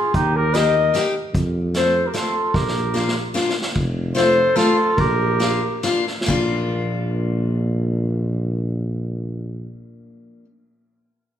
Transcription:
Already playing: F4 G#4
0.14 D#2 D#4 G4, kick, closed hi-hat
0.35 G4 A#4
0.54 A#3 D#4 G4 A#4 D#5, snare, closed hi-hat
0.94 A#3 D#4 G4, snare, closed hi-hat
1.34 F2, kick, closed hi-hat
1.74 A3 C4 F4 A4 C5, snare, closed hi-hat
2.07 G4 A#4
2.14 A3 C4 F4 A4, snare, closed hi-hat
2.54 A#1 G4 A#4, kick, snare
2.68 snare
2.94 A#3 D4 F4, snare
3.08 snare
3.34 A#3 D4 F4, snare
3.49 snare
3.62 snare
3.75 F1, kick, ride
4.15 A3 C4 F4 A4 C5, snare, ride
4.56 A3 C4 F4 A4, snare, ride
4.97 A#1 G4 A#4, kick, ride
5.40 A#3 D4 F4, snare, ride
5.83 A#3 D4 F4, snare, ride
6.07 snare
6.21 snare
6.26 A#1 A#3 D4 F4, kick, floor tom, crash

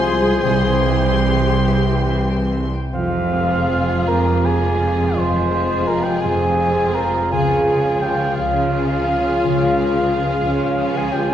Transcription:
Already playing: C2 C3 F3 G#3 C4 F4 G#4 C5 G#5 C6
0.02 F5
0.22 G#5
0.42 C2 C3 E3 G3 E4 G4 G5 C6
0.64 G3
0.84 C4
1.05 E4
1.25 G4
1.46 C5
1.67 E3 E5
1.89 G5
2.09 E5
2.30 G5
2.52 E5
2.73 G5
2.93 F1 F2 F3 G#3 C4 F4 F5
3.31 F3 G#3 F4 G#4
3.69 F4
4.07 F1 F2 A#3 A#4 C5
4.45 F3 F4 G#4 F5 G#5
4.81 C5
5.17 F1 F2 F3 G#3 C5
5.52 F3 G#3 F4 G#4
5.87 F4 A#4
6.04 G4 G5
6.20 F1 F2 C4 G#4 C5 G#5
6.59 F3 F4 G#4 F5
6.94 A#4 C5
7.31 C#2 C#3 F3 G#3 F4 G#4 G#5
7.66 F3 G#3 F4 G#4
8.01 F4 G4 G5
8.36 C#2 C#3 F4 C#5 F5
8.71 F3 F4 G#4 F5
9.08 C#5
9.44 C#2 C#3
9.78 F3 G#3 F4 G#4
10.13 F4
10.45 C#2 C#3 C#5
10.77 F3 F4 G#4 F5
10.96 G#4 G#5
11.12 G4 C#5 G5
11.27 G#4 G#5

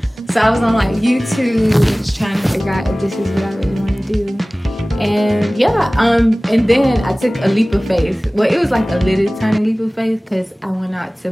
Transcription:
0.03 muted clean electric guitar stroke, kick, closed hi-hat
0.17 A#3, closed hi-hat
0.29 muted clean electric guitar stroke, snare, clap
0.42 C2, closed hi-hat
0.54 A1 A3 C4 D4 E4 G4, closed hi-hat
0.68 A#1 C4, closed hi-hat
0.81 A1 A3, kick, closed hi-hat
0.94 closed hi-hat
1.06 A3 C4 E4 G4, closed hi-hat
1.19 A2, muted clean electric guitar stroke, closed hi-hat
1.32 D4, snare, clap
1.46 closed hi-hat
1.57 A1, muted clean electric guitar stroke, closed hi-hat
1.71 D4, closed hi-hat
1.83 C2 C4, kick, closed hi-hat
1.97 closed hi-hat
2.08 muted clean electric guitar stroke, kick, closed hi-hat
2.22 A3, closed hi-hat
2.35 snare, clap
2.48 A1 D4, closed hi-hat
2.60 G1 A3 C4 E4 G4, muted clean electric guitar stroke, closed hi-hat
2.74 F#1 C4, closed hi-hat
2.85 F1 A3 C4 E4 G4, kick, closed hi-hat
3.00 closed hi-hat
3.11 A3 C4 E4 A4, closed hi-hat
3.25 F2, muted clean electric guitar stroke, closed hi-hat
3.37 D4, snare, clap
3.51 closed hi-hat
3.63 F1, muted clean electric guitar stroke, kick, closed hi-hat
3.76 D4, closed hi-hat
3.88 C2 E4, kick, closed hi-hat
4.02 closed hi-hat
4.14 muted clean electric guitar stroke, kick, closed hi-hat
4.28 C4, closed hi-hat
4.40 muted clean electric guitar stroke, snare, clap
4.53 F2, closed hi-hat
4.65 A3 C4 D4 E4 G4, kick, open hi-hat
4.78 G#1 E4, closed hi-hat
4.90 G1 A#3 C4 F4 A4, kick, closed hi-hat
5.05 closed hi-hat
5.16 A#3 C4 F4 C5, closed hi-hat
5.29 G2, muted clean electric guitar stroke, closed hi-hat
5.42 D4, snare, clap
5.55 closed hi-hat
5.67 G1, muted clean electric guitar stroke, closed hi-hat
5.81 D4, closed hi-hat
5.93 C2 C4, kick, closed hi-hat
6.07 closed hi-hat
6.18 muted clean electric guitar stroke, kick, closed hi-hat
6.32 A#3, closed hi-hat
6.44 snare, clap
6.58 A#1 D4, closed hi-hat
6.70 C2 A#3 D4 E4 G4, muted clean electric guitar stroke, closed hi-hat
6.84 C#2 C4, closed hi-hat
6.96 C2 A#3, kick, closed hi-hat
7.10 closed hi-hat
7.21 A#3 C4 D4 E4 A4, closed hi-hat
7.28 A#4
7.35 C3, muted clean electric guitar stroke, closed hi-hat
7.47 D4, snare, clap
7.61 closed hi-hat
7.73 C2, muted clean electric guitar stroke, kick, closed hi-hat
7.86 D4, closed hi-hat
7.98 E2 C4, kick, closed hi-hat
8.12 closed hi-hat
8.24 muted clean electric guitar stroke, kick, closed hi-hat
8.38 A#3, closed hi-hat
8.50 muted clean electric guitar stroke, snare, clap
8.63 C2, closed hi-hat
8.75 A1 A3 C4 D4 E4 G4, closed hi-hat
8.89 A#1 C4, closed hi-hat
9.01 A1 A3, kick, closed hi-hat
9.15 closed hi-hat
9.26 A3 C4 E4 G4, closed hi-hat
9.40 A2, muted clean electric guitar stroke, closed hi-hat
9.52 D4, snare, clap

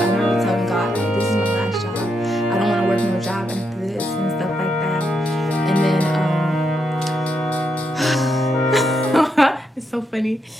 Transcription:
Already playing: A#2 A#3 D4 F4 D5
0.20 D#4
0.44 A#3 F4 D5
0.71 G#4
0.91 G#2 G#3 C4 D#4 D#5
0.95 G#2 C4 A#4, tambourine
1.20 tambourine
1.46 tambourine
1.74 G#4
1.93 A#2 A#3 D4 D5, tambourine
1.99 F4
2.98 tambourine
3.24 tambourine
3.49 tambourine
3.97 D#3 A#3 D#4, tambourine
4.48 A#3 D#4 A#4
5.01 G#4, tambourine
5.26 tambourine
5.48 A#3 D#4, tambourine
5.52 G4
5.76 tambourine
5.98 B3 D#4 F#4, tambourine
6.27 F4
6.51 B3 D#4
6.77 F#4
7.01 tambourine
7.26 tambourine
7.52 tambourine
7.77 tambourine
8.00 C3 C4 D#4, tambourine
8.54 A#4
9.03 G#4, tambourine

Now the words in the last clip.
I remember telling God like, this is my last job. I don't want to work no job after this and stuff like that. And then um, it's so funny.